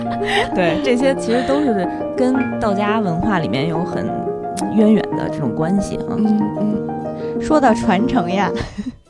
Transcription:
0.00 0.98 A#2 medium
0.00 0.15 D5 soft
0.00 0.52 G#5 medium
0.05 0.31 F5 soft
0.20 0.46 G#4 soft
0.37 0.63 F5 soft
0.52 0.69 D#4 soft
0.52 0.78 G#5 soft
0.68 0.94 D5 soft
0.84 1.11 G#4 soft
1.00 1.27 F3 soft
1.00 1.27 G#5 soft
1.17 1.44 D5 soft
1.33 1.60 F5 soft
1.51 1.77 G#4 soft
1.67 1.94 F5 soft
1.84 2.01 D#4 soft
1.84 2.11 G#5 soft
2.00 2.28 D5 soft
2.17 2.45 G#4 soft
2.34 3.69 A#2 soft
2.34 2.62 G#5 soft
2.34 5.06 F6 soft
2.34 5.08 G#6 soft
2.40 5.09 D7 soft
2.52 2.80 D5 soft
2.70 2.97 F5 soft
2.87 3.15 G#4 soft
3.05 3.32 F5 soft
3.22 3.39 D#4 soft
3.22 3.50 G#5 soft
3.39 3.67 D5 soft
3.58 3.85 G#4 soft
3.75 4.02 F3 soft
3.75 4.02 G#5 soft
3.92 4.19 D5 soft
4.08 4.35 F5 soft
4.26 4.53 G#4 soft
4.43 4.70 F5 soft
4.61 4.77 D#4 soft
4.61 4.88 G#5 soft
4.78 5.04 D5 soft
4.95 5.11 G#4 soft
5.12 6.36 D#3 soft
5.12 5.38 A#5 soft
5.28 5.54 D#5 soft
5.44 5.96 A#3 soft
5.44 5.70 A#4 soft
5.61 5.86 G5 soft
5.78 6.02 D#5 soft
5.93 6.18 A#4 soft
6.08 6.33 A#3 soft
6.25 6.50 G5 soft
6.40 7.63 D#3 soft
6.40 6.65 A#5 soft
6.56 6.81 D#5 soft
6.72 7.23 A#3 soft
6.72 6.97 A#4 soft
6.89 7.13 G5 soft
7.05 7.29 D#5 soft
7.20 7.45 A#4 soft
7.36 7.61 A#3 soft
7.51 7.67 G5 soft
7.67 8.61 A#2 soft
7.67 7.92 A#5 medium
7.83 8.08 D5 soft
7.98 8.48 F3 soft
7.98 8.23 A#4 soft
8.15 8.39 F5 soft
8.30 8.54 D5 soft
8.45 8.61 A#4 soft

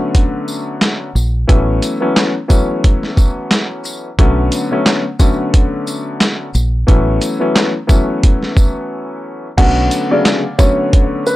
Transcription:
0.00 1.06 D3 loud
0.00 1.06 F#3 medium
0.00 1.06 A3 medium
0.00 1.07 B3 medium
0.00 1.07 C#4 medium
0.15 kick medium
0.15 closed hi-hat medium
0.48 tambourine soft
0.81 snare loud
0.81 clap medium
0.81 closed hi-hat medium
1.15 1.45 A#1 medium
1.15 tambourine medium
1.47 1.79 A1 loud
1.47 1.97 E3 loud
1.47 1.97 F#3 medium
1.47 1.97 A3 medium
1.47 1.97 B3 medium
1.47 1.98 C#4 loud
1.47 kick loud
1.47 closed hi-hat medium
1.82 closed hi-hat medium
1.82 tambourine medium
1.82 shaker medium
2.00 2.32 E3 medium
2.00 2.32 F#3 medium
2.00 2.32 A3 medium
2.00 2.33 B3 medium
2.00 2.33 C#4 loud
2.17 snare loud
2.17 clap medium
2.17 closed hi-hat medium
2.48 4.06 E3 medium
2.48 4.07 F#3 medium
2.48 4.07 A3 medium
2.48 4.07 B3 medium
2.48 4.07 C#4 loud
2.48 kick medium
2.48 closed hi-hat soft
2.48 tambourine medium
2.48 shaker soft
2.84 kick medium
2.84 closed hi-hat medium
3.03 snare soft
3.17 kick medium
3.17 tambourine soft
3.17 shaker soft
3.51 snare loud
3.51 clap medium
3.51 closed hi-hat medium
3.84 tambourine medium
3.84 shaker medium
4.19 4.49 B1 loud
4.19 4.67 D3 loud
4.19 4.67 F#3 medium
4.19 4.68 A3 medium
4.19 4.68 B3 loud
4.19 4.68 C#4 loud
4.19 kick loud
4.19 closed hi-hat medium
4.52 closed hi-hat medium
4.52 tambourine medium
4.52 shaker medium
4.71 5.02 D3 medium
4.71 5.02 F#3 medium
4.71 5.02 A3 medium
4.71 5.03 B3 medium
4.71 5.03 C#4 loud
4.86 snare loud
4.86 clap loud
4.86 closed hi-hat medium
5.19 6.45 D3 loud
5.19 6.46 F#3 medium
5.19 6.46 A3 medium
5.19 6.46 B3 medium
5.19 6.46 C#4 medium
5.19 kick medium
5.19 closed hi-hat soft
5.19 tambourine medium
5.19 shaker soft
5.54 kick medium
5.54 closed hi-hat medium
5.87 tambourine soft
5.87 shaker soft
6.21 snare loud
6.21 clap medium
6.21 closed hi-hat medium
6.54 6.84 A#1 loud
6.54 tambourine medium
6.54 shaker medium
6.87 7.18 A1 loud
6.87 7.36 E3 loud
6.87 7.36 F#3 medium
6.87 7.37 A3 loud
6.87 7.37 B3 medium
6.87 7.37 C#4 loud
6.87 kick loud
6.87 closed hi-hat medium
7.21 closed hi-hat medium
7.21 tambourine medium
7.21 shaker medium
7.40 7.71 E3 medium
7.40 7.71 F#3 medium
7.40 7.72 A3 medium
7.40 7.72 B3 medium
7.40 7.72 C#4 loud
7.56 snare loud
7.56 clap medium
7.56 closed hi-hat medium
7.87 9.46 E3 medium
7.87 9.46 F#3 medium
7.87 9.46 A3 medium
7.87 9.46 B3 medium
7.87 9.46 C#4 loud
7.87 kick medium
7.87 closed hi-hat soft
7.87 tambourine medium
7.87 shaker soft
8.23 kick medium
8.23 closed hi-hat medium
8.43 snare soft
8.57 kick medium
8.57 tambourine soft
8.57 shaker soft
9.57 9.88 B1 loud
9.57 10.06 D3 loud
9.57 10.07 F#3 medium
9.57 10.07 A3 medium
9.57 10.07 B3 loud
9.57 10.07 C#4 loud
9.57 10.08 F#5 medium
9.57 kick loud
9.57 closed hi-hat loud
9.57 crash loud
9.91 closed hi-hat medium
9.91 tambourine medium
9.91 shaker medium
10.10 10.42 C#3 loud
10.10 10.41 D3 medium
10.10 10.42 F#3 medium
10.10 10.42 A3 medium
10.10 10.42 B3 medium
10.10 10.56 D5 medium
10.25 snare loud
10.25 clap loud
10.25 closed hi-hat medium
10.59 11.36 D3 loud
10.59 11.36 F#3 medium
10.59 11.36 A3 medium
10.59 11.36 B3 medium
10.59 11.36 C#4 medium
10.59 11.22 C#5 medium
10.59 kick medium
10.59 closed hi-hat soft
10.59 tambourine medium
10.59 shaker soft
10.93 kick medium
10.93 closed hi-hat medium
11.26 11.36 B4 medium
11.26 tambourine medium
11.26 shaker soft

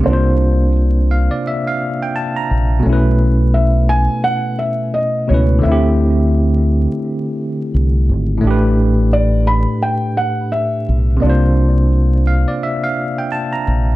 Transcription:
0.00 2.78 C3 medium
0.00 2.80 A#3 medium
0.06 1.27 C2 loud
0.06 2.81 D4 medium
0.06 0.71 C5 medium
0.10 2.83 F4 medium
0.10 2.85 C5 medium
1.11 1.30 F5 medium
1.31 1.44 D5 medium
1.47 1.65 E5 medium
1.67 1.99 F5 medium
2.02 2.15 G5 medium
2.16 2.34 A5 medium
2.36 2.82 A#5 medium
2.51 2.80 A#1 medium
2.79 5.22 B2 medium
2.79 5.24 A3 medium
2.86 4.07 B1 loud
2.86 5.26 C#4 medium
2.86 5.27 E4 medium
2.93 5.29 B4 medium
3.54 3.90 E5 medium
3.89 4.22 G#5 loud
4.24 4.60 F#5 loud
4.59 4.95 E5 medium
4.94 5.30 D#5 loud
5.28 5.59 C#2 medium
5.28 5.63 B2 medium
5.28 5.61 A3 medium
5.28 5.65 C#4 medium
5.28 5.65 C#5 medium
5.32 5.66 E4 soft
5.32 5.66 B4 medium
5.59 8.36 D3 medium
5.59 8.38 A3 medium
5.63 6.86 D2 loud
5.63 8.40 C4 medium
5.63 6.29 E5 medium
5.68 8.41 E4 medium
5.68 8.43 G4 medium
7.74 8.11 C2 medium
8.09 8.38 G#1 medium
8.38 11.15 A2 medium
8.38 11.17 A3 medium
8.44 9.65 A1 loud
8.44 11.19 D4 medium
8.44 11.20 G4 medium
8.51 11.22 B4 medium
9.13 9.45 D5 medium
9.47 9.83 B5 loud
9.83 10.18 G5 loud
10.17 10.50 F#5 loud
10.52 11.24 E5 loud
10.89 11.18 B1 medium
11.17 13.94 C3 medium
11.17 13.95 A#3 medium
11.22 12.44 C2 loud
11.22 13.95 D4 medium
11.22 11.88 D5 medium
11.27 13.95 F4 medium
11.27 13.95 C5 medium
12.27 12.46 F5 medium
12.48 12.61 D5 medium
12.63 12.82 E5 medium
12.84 13.15 F5 medium
13.18 13.31 G5 medium
13.32 13.51 A5 medium
13.53 13.95 A#5 medium
13.68 13.95 A#1 medium

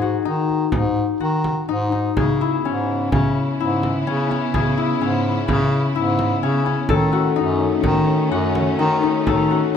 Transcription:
0.00 0.20 G#2 medium
0.00 0.25 D#4 medium
0.00 1.20 F#4 medium
0.00 2.06 G#4 medium
0.00 frame drum soft
0.25 0.68 D#3 medium
0.25 0.73 D#4 medium
0.49 frame drum soft
0.72 1.08 G#2 medium
0.72 1.68 D#4 medium
0.72 frame drum medium
0.96 frame drum soft
1.20 1.63 D#3 medium
1.20 3.64 F#4 medium
1.20 frame drum soft
1.44 frame drum soft
1.68 2.11 G#2 medium
1.68 1.92 D#4 medium
1.92 2.47 D#4 medium
1.92 frame drum soft
2.17 2.60 C#3 medium
2.17 6.86 C#3 medium
2.17 6.86 B3 medium
2.17 6.86 E4 medium
2.17 4.44 G#4 medium
2.17 frame drum medium
2.41 3.60 E4 medium
2.65 3.07 G#2 medium
2.65 3.12 C#4 medium
3.12 3.54 C#3 medium
3.12 4.07 C#4 medium
3.12 frame drum medium
3.59 4.01 G#2 medium
3.59 4.77 E4 medium
3.83 frame drum soft
4.07 4.48 C#3 medium
4.07 4.31 C#4 medium
4.31 5.01 C#4 medium
4.31 frame drum soft
4.54 4.96 C#3 medium
4.54 6.82 G#4 medium
4.54 frame drum medium
4.78 5.95 E4 medium
5.01 5.43 G#2 medium
5.01 5.48 C#4 medium
5.48 5.90 C#3 medium
5.48 6.43 C#4 medium
5.48 frame drum medium
5.95 6.37 G#2 medium
5.95 7.42 E4 medium
6.19 frame drum soft
6.43 6.85 C#3 medium
6.43 6.66 C#4 medium
6.66 9.56 C#4 medium
6.66 frame drum soft
6.89 7.31 D#3 medium
6.89 9.77 D#3 medium
6.89 9.77 A3 medium
6.89 9.77 C#4 medium
6.89 9.09 A4 medium
6.89 frame drum medium
7.13 8.31 F#4 medium
7.36 7.79 F#2 medium
7.36 7.83 D#4 medium
7.84 8.26 D#3 medium
7.84 8.79 D#4 medium
7.84 frame drum medium
8.31 8.74 F#2 medium
8.31 9.50 F#4 medium
8.55 frame drum soft
8.79 9.21 D#3 medium
8.79 9.03 D#4 medium
9.03 9.74 D#4 medium
9.03 frame drum soft
9.27 9.62 D#3 medium
9.27 9.77 A4 medium
9.27 frame drum medium
9.51 9.77 F#4 medium

